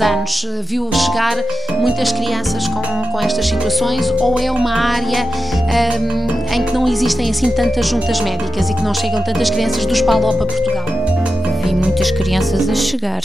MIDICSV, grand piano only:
0, 0, Header, 1, 2, 480
1, 0, Start_track
1, 0, Key_signature, -2, "major"
1, 0, Tempo, 383142
1, 1634, Time_signature, 4, 2, 24, 8
1, 16195, End_track
2, 0, Start_track
2, 0, Title_t, "Grand piano"
2, 0, Program_c, 0, 0
2, 1153, Note_on_c, 0, 63, 92
2, 1154, Note_on_c, 0, 60, 97
2, 1156, Note_on_c, 0, 65, 91
2, 1307, Note_off_c, 0, 60, 0
2, 1307, Note_off_c, 0, 63, 0
2, 1309, Note_off_c, 0, 65, 0
2, 2112, Note_on_c, 0, 57, 60
2, 2116, Note_on_c, 0, 62, 63
2, 2116, Note_on_c, 0, 65, 69
2, 2117, Note_on_c, 0, 60, 56
2, 2365, Note_off_c, 0, 57, 0
2, 2367, Note_off_c, 0, 62, 0
2, 2367, Note_off_c, 0, 65, 0
2, 2368, Note_off_c, 0, 60, 0
2, 2472, Note_on_c, 0, 60, 75
2, 2475, Note_on_c, 0, 57, 79
2, 2475, Note_on_c, 0, 62, 74
2, 2476, Note_on_c, 0, 65, 83
2, 2725, Note_off_c, 0, 60, 0
2, 2727, Note_off_c, 0, 57, 0
2, 2727, Note_off_c, 0, 62, 0
2, 2727, Note_off_c, 0, 65, 0
2, 2843, Note_on_c, 0, 57, 74
2, 2845, Note_on_c, 0, 60, 67
2, 2845, Note_on_c, 0, 62, 62
2, 2848, Note_on_c, 0, 65, 77
2, 3512, Note_off_c, 0, 57, 0
2, 3512, Note_off_c, 0, 60, 0
2, 3513, Note_off_c, 0, 62, 0
2, 3514, Note_off_c, 0, 65, 0
2, 4028, Note_on_c, 0, 63, 58
2, 4029, Note_on_c, 0, 60, 62
2, 4030, Note_on_c, 0, 67, 73
2, 4033, Note_on_c, 0, 57, 60
2, 4284, Note_off_c, 0, 63, 0
2, 4285, Note_off_c, 0, 60, 0
2, 4285, Note_off_c, 0, 67, 0
2, 4286, Note_off_c, 0, 57, 0
2, 4395, Note_on_c, 0, 63, 74
2, 4397, Note_on_c, 0, 60, 65
2, 4401, Note_on_c, 0, 57, 84
2, 4401, Note_on_c, 0, 67, 96
2, 4515, Note_off_c, 0, 63, 0
2, 4517, Note_off_c, 0, 60, 0
2, 4518, Note_off_c, 0, 57, 0
2, 4519, Note_off_c, 0, 67, 0
2, 4754, Note_on_c, 0, 58, 67
2, 4756, Note_on_c, 0, 69, 84
2, 4758, Note_on_c, 0, 60, 60
2, 4760, Note_on_c, 0, 66, 58
2, 5428, Note_off_c, 0, 58, 0
2, 5429, Note_off_c, 0, 69, 0
2, 5430, Note_off_c, 0, 60, 0
2, 5430, Note_off_c, 0, 66, 0
2, 5959, Note_on_c, 0, 58, 64
2, 5961, Note_on_c, 0, 65, 61
2, 5963, Note_on_c, 0, 60, 65
2, 5966, Note_on_c, 0, 69, 71
2, 6210, Note_off_c, 0, 58, 0
2, 6211, Note_off_c, 0, 65, 0
2, 6212, Note_off_c, 0, 60, 0
2, 6213, Note_off_c, 0, 69, 0
2, 6313, Note_on_c, 0, 60, 71
2, 6313, Note_on_c, 0, 65, 76
2, 6313, Note_on_c, 0, 69, 80
2, 6316, Note_on_c, 0, 58, 79
2, 6567, Note_off_c, 0, 60, 0
2, 6567, Note_off_c, 0, 65, 0
2, 6567, Note_off_c, 0, 69, 0
2, 6568, Note_off_c, 0, 58, 0
2, 6669, Note_on_c, 0, 60, 69
2, 6670, Note_on_c, 0, 58, 68
2, 6672, Note_on_c, 0, 65, 67
2, 6672, Note_on_c, 0, 69, 77
2, 7345, Note_off_c, 0, 58, 0
2, 7345, Note_off_c, 0, 60, 0
2, 7347, Note_off_c, 0, 65, 0
2, 7347, Note_off_c, 0, 69, 0
2, 7869, Note_on_c, 0, 60, 66
2, 7870, Note_on_c, 0, 65, 58
2, 7871, Note_on_c, 0, 64, 62
2, 7874, Note_on_c, 0, 69, 74
2, 8125, Note_off_c, 0, 60, 0
2, 8126, Note_off_c, 0, 64, 0
2, 8126, Note_off_c, 0, 65, 0
2, 8127, Note_off_c, 0, 69, 0
2, 8228, Note_on_c, 0, 60, 78
2, 8229, Note_on_c, 0, 65, 71
2, 8231, Note_on_c, 0, 69, 94
2, 8232, Note_on_c, 0, 64, 65
2, 8352, Note_off_c, 0, 60, 0
2, 8353, Note_off_c, 0, 65, 0
2, 8354, Note_off_c, 0, 64, 0
2, 8354, Note_off_c, 0, 69, 0
2, 8601, Note_on_c, 0, 59, 70
2, 8601, Note_on_c, 0, 65, 68
2, 8604, Note_on_c, 0, 68, 80
2, 8605, Note_on_c, 0, 62, 64
2, 9270, Note_off_c, 0, 59, 0
2, 9271, Note_off_c, 0, 65, 0
2, 9272, Note_off_c, 0, 62, 0
2, 9272, Note_off_c, 0, 68, 0
2, 9793, Note_on_c, 0, 63, 60
2, 9794, Note_on_c, 0, 58, 66
2, 9795, Note_on_c, 0, 62, 61
2, 9799, Note_on_c, 0, 67, 77
2, 10046, Note_off_c, 0, 63, 0
2, 10047, Note_off_c, 0, 58, 0
2, 10047, Note_off_c, 0, 62, 0
2, 10049, Note_off_c, 0, 67, 0
2, 10152, Note_on_c, 0, 58, 77
2, 10152, Note_on_c, 0, 62, 68
2, 10153, Note_on_c, 0, 63, 70
2, 10153, Note_on_c, 0, 69, 90
2, 10405, Note_off_c, 0, 58, 0
2, 10406, Note_off_c, 0, 62, 0
2, 10406, Note_off_c, 0, 63, 0
2, 10406, Note_off_c, 0, 69, 0
2, 10516, Note_on_c, 0, 63, 67
2, 10518, Note_on_c, 0, 58, 68
2, 10518, Note_on_c, 0, 62, 69
2, 10518, Note_on_c, 0, 69, 83
2, 11187, Note_off_c, 0, 63, 0
2, 11188, Note_off_c, 0, 58, 0
2, 11188, Note_off_c, 0, 62, 0
2, 11188, Note_off_c, 0, 69, 0
2, 11715, Note_on_c, 0, 60, 66
2, 11716, Note_on_c, 0, 57, 64
2, 11717, Note_on_c, 0, 63, 68
2, 11717, Note_on_c, 0, 67, 74
2, 11966, Note_off_c, 0, 60, 0
2, 11967, Note_off_c, 0, 57, 0
2, 11967, Note_off_c, 0, 63, 0
2, 11967, Note_off_c, 0, 67, 0
2, 12072, Note_on_c, 0, 57, 80
2, 12075, Note_on_c, 0, 60, 78
2, 12075, Note_on_c, 0, 63, 77
2, 12077, Note_on_c, 0, 67, 91
2, 12325, Note_off_c, 0, 57, 0
2, 12326, Note_off_c, 0, 60, 0
2, 12326, Note_off_c, 0, 63, 0
2, 12327, Note_off_c, 0, 67, 0
2, 12433, Note_on_c, 0, 57, 72
2, 12434, Note_on_c, 0, 60, 69
2, 12436, Note_on_c, 0, 67, 77
2, 12437, Note_on_c, 0, 63, 58
2, 13105, Note_off_c, 0, 57, 0
2, 13105, Note_off_c, 0, 60, 0
2, 13106, Note_off_c, 0, 67, 0
2, 13107, Note_off_c, 0, 63, 0
2, 13630, Note_on_c, 0, 62, 68
2, 13632, Note_on_c, 0, 60, 64
2, 13632, Note_on_c, 0, 65, 80
2, 13633, Note_on_c, 0, 57, 65
2, 13883, Note_off_c, 0, 62, 0
2, 13884, Note_off_c, 0, 57, 0
2, 13884, Note_off_c, 0, 60, 0
2, 13884, Note_off_c, 0, 65, 0
2, 13984, Note_on_c, 0, 62, 72
2, 13985, Note_on_c, 0, 60, 74
2, 13987, Note_on_c, 0, 57, 81
2, 13987, Note_on_c, 0, 65, 92
2, 14240, Note_off_c, 0, 60, 0
2, 14240, Note_off_c, 0, 62, 0
2, 14241, Note_off_c, 0, 57, 0
2, 14241, Note_off_c, 0, 65, 0
2, 14341, Note_on_c, 0, 57, 68
2, 14341, Note_on_c, 0, 62, 66
2, 14345, Note_on_c, 0, 60, 60
2, 14346, Note_on_c, 0, 65, 73
2, 15018, Note_off_c, 0, 57, 0
2, 15018, Note_off_c, 0, 62, 0
2, 15020, Note_off_c, 0, 60, 0
2, 15020, Note_off_c, 0, 65, 0
2, 15538, Note_on_c, 0, 60, 56
2, 15540, Note_on_c, 0, 62, 59
2, 15541, Note_on_c, 0, 56, 68
2, 15542, Note_on_c, 0, 65, 73
2, 15796, Note_off_c, 0, 60, 0
2, 15797, Note_off_c, 0, 62, 0
2, 15798, Note_off_c, 0, 56, 0
2, 15798, Note_off_c, 0, 65, 0
2, 15893, Note_on_c, 0, 60, 95
2, 15893, Note_on_c, 0, 68, 98
2, 15895, Note_on_c, 0, 56, 91
2, 15897, Note_on_c, 0, 62, 80
2, 16021, Note_off_c, 0, 60, 0
2, 16021, Note_off_c, 0, 68, 0
2, 16022, Note_off_c, 0, 56, 0
2, 16023, Note_off_c, 0, 62, 0
2, 16195, End_track
0, 0, End_of_file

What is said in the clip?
anos, eh, viu chegar muitas crianças com, com estas situações ou é uma área um, em que não existem assim tantas juntas médicas e que não chegam tantas crianças do Espaló para Portugal? Vi muitas crianças a chegar,